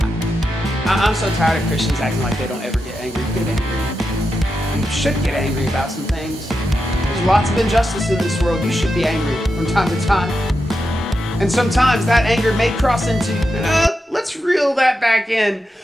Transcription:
0.01 picked electric bass A1, overdriven electric guitar A2 E3, kick, ride
0.22 picked electric bass A1, overdriven electric guitar A2 E3, ride
0.42 picked electric bass A1, overdriven electric guitar A2 E3 A3, kick, ride
0.64 picked electric bass C2, overdriven electric guitar C3 G3 C4, snare
0.85 picked electric bass G1, overdriven electric guitar G2 D3 G3, snare
0.96 snare
1.05 picked electric bass A1, overdriven electric guitar A2 E3 A3, kick, crash
1.27 open hi-hat
1.37 picked electric bass A1, overdriven electric guitar A2 E3
1.46 picked electric bass E2, overdriven electric guitar E3 B3, snare, open hi-hat
1.57 picked electric bass A1, overdriven electric guitar A2 E3
1.69 open hi-hat
1.79 picked electric bass A1, overdriven electric guitar A2 E3
1.89 picked electric bass A1, overdriven electric guitar A2 E3, kick, open hi-hat
2.00 picked electric bass A1, overdriven electric guitar A2 E3
2.10 picked electric bass A1, overdriven electric guitar A2 E3, open hi-hat
2.20 picked electric bass A1, overdriven electric guitar A2 E3
2.31 picked electric bass G1, overdriven electric guitar G2 D3, snare, open hi-hat
2.53 open hi-hat
2.74 kick, open hi-hat
2.95 open hi-hat
3.15 picked electric bass D2, overdriven electric guitar D3 A3, snare, open hi-hat
3.26 picked electric bass A1, overdriven electric guitar A2 E3
3.37 picked electric bass A1, overdriven electric guitar A2 E3, open hi-hat
3.47 picked electric bass A1, overdriven electric guitar A2 E3
3.58 picked electric bass C2, overdriven electric guitar C3 G3 C4, kick, open hi-hat
3.79 open hi-hat
3.90 muted distorted electric guitar stroke, muted overdriven electric guitar stroke
4.00 picked electric bass A1, overdriven electric guitar A2 E3, snare, open hi-hat
4.11 picked electric bass A1, overdriven electric guitar A2 E3
4.21 open hi-hat
4.31 picked electric bass A1, overdriven electric guitar A2 E3
4.42 picked electric bass G1, overdriven electric guitar G2 D3 G3, kick, open hi-hat
4.63 open hi-hat
4.73 picked electric bass G1, overdriven electric guitar G2 D3
4.83 picked electric bass D2, overdriven electric guitar D3 A3, snare, open hi-hat
4.94 picked electric bass G1, overdriven electric guitar G2 D3, snare
5.04 open hi-hat
5.15 picked electric bass G1, overdriven electric guitar G2 D3
5.25 picked electric bass G1, overdriven electric guitar G2 D3, kick, open hi-hat
5.36 picked electric bass G1, overdriven electric guitar G2 D3
5.46 picked electric bass G1, overdriven electric guitar G2 D3, open hi-hat
5.57 picked electric bass G1, overdriven electric guitar G2 D3
5.67 picked electric bass E1, overdriven electric guitar E2 B2, snare, open hi-hat
5.88 open hi-hat
6.09 kick, open hi-hat
6.30 open hi-hat
6.50 picked electric bass B1, overdriven electric guitar B2 F#3, snare, open hi-hat
6.63 picked electric bass G1, overdriven electric guitar G2 D3
6.72 picked electric bass E1, overdriven electric guitar E2 B2 E3, kick, open hi-hat
6.93 kick
7.03 picked electric bass C#2, overdriven electric guitar C#3 G#3, kick
7.14 picked electric bass A1, overdriven electric guitar A2 E3
7.25 picked electric bass G1, overdriven electric guitar G2 D3, mid tom
7.35 picked electric bass E1, overdriven electric guitar E2 B2 E3, mid tom
7.56 picked electric bass G1, overdriven electric guitar G2 D3, snare
7.67 picked electric bass A1, overdriven electric guitar A2 E3, snare
7.78 picked electric bass A1, overdriven electric guitar A2 E3 A3, kick, open hi-hat
7.98 picked electric bass A1, overdriven electric guitar A2 E3, lead electric guitar E5
8.19 picked electric bass G2, overdriven electric guitar A2 E3, lead electric guitar C5, snare, open hi-hat
8.40 picked electric bass A1, overdriven electric guitar A2 E3, kick
8.62 picked electric bass A2, overdriven electric guitar A2 E3, lead electric guitar A4, open hi-hat
8.72 snare
8.82 picked electric bass A1, overdriven electric guitar A2 E3, lead electric guitar C5, kick
9.03 picked electric bass A1, overdriven electric guitar A2 E3 A3, snare, open hi-hat
9.07 lead electric guitar A4
9.24 overdriven electric guitar A2 E3 A3
9.28 lead electric guitar A4
9.45 picked electric bass A1, overdriven electric guitar A2 E3, kick, open hi-hat
9.65 picked electric bass A1, overdriven electric guitar A2 E3
9.87 picked electric bass G2, overdriven electric guitar A2 E3, snare, open hi-hat
10.08 picked electric bass F#1, overdriven electric guitar A2 E3, kick
10.29 picked electric bass G1, overdriven electric guitar G2 D3 G3, open hi-hat
10.49 picked electric bass D2, overdriven electric guitar G2 D3, kick
10.70 picked electric bass E1, overdriven electric guitar E2 B2 E3, snare, open hi-hat
10.91 overdriven electric guitar E2 B2 E3
11.11 picked electric bass A1, overdriven electric guitar A2 E3 A3, kick, open hi-hat
11.33 picked electric bass A1, overdriven electric guitar A2 E3
11.54 picked electric bass G2, overdriven electric guitar A2 E3, snare, open hi-hat
11.75 picked electric bass A1, overdriven electric guitar A2 E3, kick
11.86 snare
11.94 overdriven electric guitar A2 E3, picked electric bass A2, open hi-hat
12.07 snare
12.16 picked electric bass A1, overdriven electric guitar A2 E3, kick
12.37 picked electric bass A1, overdriven electric guitar A2 E3 A3, snare, open hi-hat
12.58 overdriven electric guitar A2 E3 A3
12.79 picked electric bass A1, overdriven electric guitar A2 E3, kick, open hi-hat
13.01 picked electric bass A1, overdriven electric guitar A2 E3, lead electric guitar E5
13.21 picked electric bass G2, overdriven electric guitar A2 E3, lead electric guitar C5, snare, open hi-hat
13.42 picked electric bass A1, overdriven electric guitar A2 E3, kick
13.63 picked electric bass G1, overdriven electric guitar G2 D3 G3, lead electric guitar A4, open hi-hat
13.74 snare

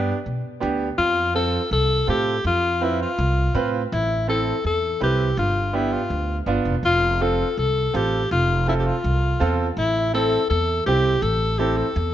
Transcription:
Already playing: upright bass G2, upright piano B3 D4 G4, alto saxophone D4
0.26 upright bass B2
0.60 upright bass D2, upright piano B3 D4 G4
0.98 upright bass F2, alto saxophone F4
1.34 upright piano C4 F4 A4, alto saxophone A4
1.71 upright bass C2, alto saxophone A4
2.07 upright bass A2, upright piano C4 F4 A4, alto saxophone G4
2.44 upright bass F2, alto saxophone F4
2.81 upright piano C4 F4 B4, alto saxophone E4
3.03 alto saxophone F4
3.18 upright bass C2
3.54 upright bass A2, upright piano C4 F4 B4
3.92 upright bass A1, alto saxophone E4
4.28 upright piano C4 E4 A4, alto saxophone A4
4.64 upright bass E2, alto saxophone A4
5.00 upright bass C2, upright piano C4 E4 B4, alto saxophone G4
5.37 upright bass G1, alto saxophone F4
5.73 upright piano B3 D4 G4, alto saxophone E4
5.93 alto saxophone F4
6.10 upright bass D2
6.46 upright bass G1, upright piano B3 D4 F4
6.65 upright bass F1
6.83 upright bass F1, alto saxophone F4
7.21 upright piano C4 F4 A4, alto saxophone A4
7.57 upright bass C2, alto saxophone A4
7.93 upright bass A1, upright piano C4 F4 A4, alto saxophone G4
8.31 upright bass F1, alto saxophone F4
8.67 upright piano C4 F4 A4, alto saxophone E4
8.80 alto saxophone G4
8.86 alto saxophone F4
9.04 upright bass C2
9.40 upright bass E2, upright piano C4 F4 A4
9.77 upright bass A1, alto saxophone E4
10.14 upright piano C4 E4 A4, alto saxophone A4
10.50 upright bass E2, alto saxophone A4
10.86 upright bass C2, upright piano C4 E4 G4, alto saxophone G4
11.22 upright bass A1, alto saxophone A4
11.58 upright piano C4 E4 A4, alto saxophone G4
11.77 alto saxophone A4
11.96 upright bass E2

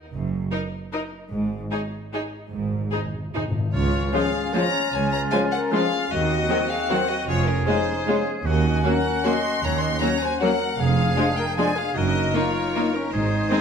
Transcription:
0.12 double bass section F#1, cello section F#2
0.51 viola section D#4, violin section A#4 D#5
0.92 viola section D#4, violin section A#4 D#5
1.31 double bass section G#1, cello section G#2
1.72 viola section D#4, violin section G#4 C#5
2.13 viola section D#4, violin section G#4 C#5
2.52 double bass section G#1, timpani G#2, cello section G#2
2.58 timpani G#2
2.73 timpani G#2
2.82 timpani G#2
2.89 timpani G#2, viola section D#4, violin section G#4 C5
2.97 timpani G#2
3.06 timpani G#2
3.14 timpani G#2
3.22 timpani G#2
3.30 timpani G#2
3.34 timpani G#2, viola section D#4, violin section G#4 C5
3.45 timpani G#2
3.51 timpani G#2
3.59 timpani G#2
3.73 double bass section C#2, cello section C#2, timpani C#3, clarinet C#4, oboe F4, flute F4, violin section C#5
4.13 viola section F3 G#3, french horn section F3 C#4, violin section C#4 F4 F5, flute G#4
4.53 french horn section F3 C#4, viola section F3 G#3, violin section C#4 F4 A#5, flute C#5
4.93 cello section C#2, double bass section C#2, flute C#5, violin section G#5
5.11 flute C#5, violin section A#5
5.31 viola section F3 G#3, french horn section F3 C#4, violin section C#4 F4 G#5, flute C5
5.52 flute A#4, violin section F#5
5.72 viola section F3 G#3, french horn section F3 C#4, violin section C#4 F4 F5, flute G#4
6.10 double bass section D#2, cello section D#2, clarinet C4, flute F#4, oboe F#4, violin section D#5
6.49 viola section D#3 F#3, french horn section F#3 C4, violin section C4 F#4
6.70 flute G#4, violin section F5
6.89 viola section D#3 F#3, french horn section F#3 C4, violin section C4 F#4 F#5, flute C5
7.10 flute F#4, violin section D#5
7.28 double bass section F1, cello section F2, clarinet C#4, flute F4, oboe G#4, violin section C#5
7.47 flute C#4, violin section A#4
7.67 viola section G#3, french horn section G#3 C#4, violin section C#4 F4 C5, flute D#4
8.07 viola section G#3, french horn section G#3 C#4, violin section C#4 F4
8.46 double bass section D#2, cello section D#2, clarinet C#4, oboe F#4, flute F#4, violin section D#5
8.78 violin section G#5
8.84 viola section F#3 A#3, french horn section F#3 C#4, violin section C#4 F#4 F#5, flute A#4
9.24 viola section F#3 A#3, french horn section F#3 C#4, violin section C#4 F#4 C6, flute D#5
9.63 double bass section D#2, cello section D#2, flute C#5, violin section A#5
9.81 flute D#5, violin section C6
10.01 french horn section F#3 C#4, viola section F#3 A#3, violin section C#4 F#4 A#5, flute C#5
10.22 flute C5, violin section G#5
10.40 viola section F#3 A#3, french horn section F#3 C#4, violin section C#4 F#4 F#5, flute A#4
10.78 double bass section F1, cello section F2, clarinet D4, oboe G#4, flute G#4, violin section F5
11.17 viola section F3 G#3, french horn section G#3 D4, violin section D4 G#4
11.38 flute A#4, violin section G5
11.57 viola section F3 G#3, french horn section G#3 D4, violin section D4 G#4 G#5, flute D5
11.76 flute G#4, violin section F5
11.95 double bass section F#1, cello section F#2, clarinet D#4, flute F#4, oboe A#4, violin section D#5
12.34 viola section A#3, french horn section A#3 D#4, violin section D#4 C#5, flute F4
12.76 viola section A#3, french horn section A#3 D#4, violin section D#4
12.95 flute C#4, violin section A#4
13.12 double bass section G#1, cello section G#2, clarinet D#4, flute D#4, oboe G#4, violin section C5
13.51 viola section G#3 C4, french horn section G#3 D#4, violin section D#4 D#5, flute G#4

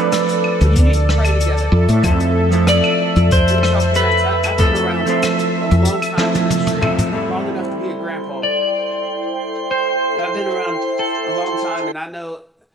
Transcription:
Already playing: hollow-body jazz guitar F3 A3 C4, analog synth pad A4 D5
0.00 hollow-body jazz guitar D4 B4
0.12 cross-stick, closed hi-hat, cabasa
0.28 closed hi-hat, cabasa
0.44 claves
0.61 fretless electric bass D2, closed hi-hat, cabasa
0.76 kick, closed hi-hat, cabasa
0.93 closed hi-hat, cabasa
1.09 cross-stick
1.25 closed hi-hat, cabasa, claves
1.40 closed hi-hat, cabasa
1.57 closed hi-hat, cabasa
1.72 fretless electric bass F2, analog synth pad E5
1.88 fretless electric bass A2, closed hi-hat, cabasa
2.03 fretless electric bass F2, hollow-body jazz guitar F3 A3 C4 E4 A4, kick, closed hi-hat, cabasa, claves
2.20 closed hi-hat, cabasa
2.51 hollow-body jazz guitar F3 A3 C4 E4 A4, closed hi-hat, cabasa
2.67 clean electric guitar D5, cross-stick, closed hi-hat, cabasa
2.84 cabasa, claves
3.16 fretless electric bass F2, closed hi-hat, cabasa
3.31 clean electric guitar C5, kick, closed hi-hat, cabasa
3.48 closed hi-hat, cabasa
3.63 cross-stick, claves
3.80 closed hi-hat, cabasa
3.94 clean electric guitar B4, closed hi-hat, cabasa
4.11 cabasa
4.43 closed hi-hat, cabasa, claves
4.58 hollow-body jazz guitar F3 A3 C4 E4 A4, clean electric guitar A4, kick, closed hi-hat, cabasa
4.75 closed hi-hat, cabasa
5.06 hollow-body jazz guitar F3 A3 C4 E4 C5, closed hi-hat, cabasa
5.22 cross-stick, closed hi-hat, cabasa, claves
5.39 closed hi-hat, cabasa
5.71 fretless electric bass F2, closed hi-hat, cabasa
5.85 closed hi-hat, cabasa
6.02 closed hi-hat, cabasa, claves
6.17 hollow-body jazz guitar F3 A3 C4 E4 A4, cross-stick, high tom
6.35 closed hi-hat, high tom, cabasa
6.50 closed hi-hat, mid tom, cabasa
6.67 closed hi-hat, mid tom, cabasa
6.81 hollow-body jazz guitar F3 A3 C4 E4 A4, mid tom, claves
6.98 closed hi-hat, mid tom, cabasa
7.12 hollow-body jazz guitar G3 A3 C4 E4 A4, analog synth pad E4 A4 C5 G5, synth texture C6, cabasa
7.32 cabasa
7.63 cabasa
7.78 cabasa
7.95 cabasa
8.26 cabasa
8.43 clean electric guitar D5, cabasa
8.58 cabasa
8.91 cabasa
9.06 cabasa
9.23 cabasa
9.55 cabasa
9.70 clean electric guitar C5, cabasa
9.87 cabasa
10.19 cabasa
10.34 cabasa
10.51 cabasa
10.82 cabasa
10.98 clean electric guitar A4, cabasa
11.15 cabasa
11.46 cabasa
11.61 cabasa
11.77 cabasa

